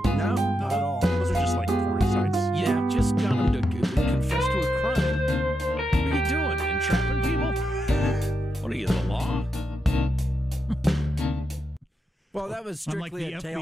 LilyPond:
<<
  \new Staff \with { instrumentName = "Overdriven electric guitar" } { \time 12/8 \key c \minor \tempo 4. = 61 r1. | r8 c''2~ c''16 bes'8 g'8. g'2~ | g'4 r1 r4 | }
  \new Staff \with { instrumentName = "Grand piano" } { \time 12/8 \key c \minor <aes b f'>8 g''8 f''8 b'8 f''8 <aes b f' g'>8 fis'8 f'8 <b g'>2 | <ees' bes' d''>1. | <ees' bes' d''>1. | }
  \new Staff \with { instrumentName = "Clean electric guitar" } { \time 12/8 \key c \minor <g b f' aes'>8 r4 <b f' aes'>8 <g b f' aes'>8 <b f' aes'>8 <g b f' aes'>8 r4. <g b f' aes'>8 r8 | <c ees bes d'>8 r4 <ees bes d'>8 <c ees bes d'>8 <ees bes d'>8 <c ees bes d'>8 r4. <c ees bes d'>8 r8 | <c ees bes d'>8 r4 <ees bes d'>8 <c ees bes d'>8 <ees bes d'>8 <c ees bes d'>8 r4. <c ees bes d'>8 r8 | }
  \new Staff \with { instrumentName = "Fingered electric bass" } { \clef bass \time 12/8 \key c \minor g,4. f,4. g,4. aes,4. | c,4. d,4. ees,4. bes,,4. | g,,4. bes,,4. c,4. d,4. | }
  \new DrumStaff \with { instrumentName = "Drums" } \drummode { \time 12/8 <hh bd>8 hh8 hh8 <hh sn>8 hh8 hh8 <hh bd>8 hh8 hh8 bd16 sn16 toml16 bd16 tomfh16 sn16 | <hh bd>8 hh8 hh8 <hh sn>8 hh8 hh8 <hh bd>8 hh8 hh8 <hh sn>8 hh8 hh8 | <hh bd>8 hh8 hh8 <hh sn>8 hh8 hh8 <hh bd>8 hh8 hh8 <hh sn>8 hh8 hh8 | }
>>